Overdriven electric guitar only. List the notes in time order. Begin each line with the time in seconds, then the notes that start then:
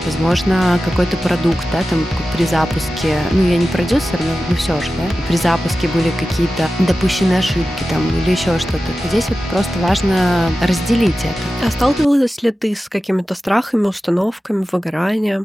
Already playing: E2 B2 E3 B3 E4 G#4
0.32 E2 B2 E3 B3 E4 G#4
0.62 E2 B2 E3 B3 E4 G#4
0.91 B2 F#3 B3 D#4 F#4
1.51 B2 F#3 B3 D#4 F#4
1.81 B2 F#3 B3 D#4 F#4
2.11 B2 F#3 B3 D#4 F#4
2.71 B2 F#3 B3 D#4 F#4
2.99 E2 B2 E3 B3 E4 G#4
3.30 E2 B2 E3 B3 E4 G#4
3.90 E2 B2 E3 B3 E4 G#4
4.19 E2 B2 E3 B3 E4 G#4
4.49 E2 B2 E3 B3 E4 G#4
5.08 E2 B2 E3 B3 E4 G#4
5.40 E2 B2 E3 B3 E4 G#4
5.68 B2 F#3 B3 D#4 F#4
6.29 B2 F#3 B3 D#4 F#4
6.57 B2 F#3 B3 D#4 F#4
6.88 B2 F#3 B3 D#4 F#4
7.47 B2 F#3 B3 D#4 F#4
7.78 E2 B2 E3 B3 E4 G#4
8.09 E2 B2 E3 B3 E4 G#4
8.68 E2 B2 E3 B3 E4 G#4
8.99 E2 B2 E3 B3 E4 G#4
9.28 E2 B2 E3 B3 E4 G#4
9.87 E2 B2 E3 B3 E4 G#4
10.16 E2 B2 E3 B3 E4 G#4
10.46 B2 F#3 B3 D#4 F#4
11.06 B2 F#3 B3 D#4 F#4
11.37 B2 F#3 B3 D#4 F#4
11.67 B2 F#3 B3 D#4 F#4